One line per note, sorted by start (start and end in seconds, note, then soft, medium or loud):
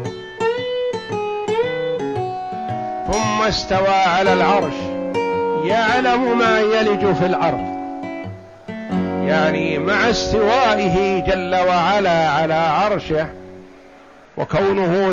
0.04 0.53 C#3 medium
0.04 0.40 A4 medium
0.40 0.93 B4 loud
0.58 1.06 C#3 medium
0.93 1.10 A4 medium
1.09 1.58 C#3 medium
1.09 1.46 G#4 medium
1.48 1.99 B4 loud
1.63 1.98 D#3 medium
1.99 2.15 C#3 medium
1.99 2.15 G#4 medium
2.15 2.64 B2 medium
2.15 3.73 F#4 medium
2.52 4.09 A3 soft
2.68 3.17 B2 medium
2.68 3.04 D#4 medium
3.05 3.12 C#4 soft
3.12 3.56 D#4 soft
3.22 3.71 B2 medium
3.58 4.24 D#4 soft
3.73 4.23 B2 medium
4.10 4.26 A3 soft
4.26 4.76 F#2 medium
4.26 6.42 F#3 soft
4.26 6.26 C#4 soft
4.26 6.43 E4 soft
4.26 4.62 A#4 loud
4.62 5.14 C5 loud
4.80 5.29 F#2 medium
5.14 5.69 A#4 loud
5.33 5.84 F#2 medium
5.69 5.87 A4 medium
5.87 6.40 F#2 medium
5.87 6.44 F#4 medium
6.27 6.42 C#4 soft
6.44 6.98 F#2 medium
6.44 8.25 F#4 medium
6.83 8.22 C#4 soft
7.01 7.57 F#2 medium
7.42 8.02 E4 medium
7.59 8.19 F#2 medium
8.03 8.21 E4 soft
8.24 8.85 G2 medium
8.68 8.90 A3 medium
8.89 13.55 F#2 medium
8.89 13.58 F#3 medium
8.94 13.60 A#3 medium
8.94 10.03 E4 medium
8.94 10.09 A#4 medium
10.03 14.26 C#5 medium
10.10 14.26 F#5 medium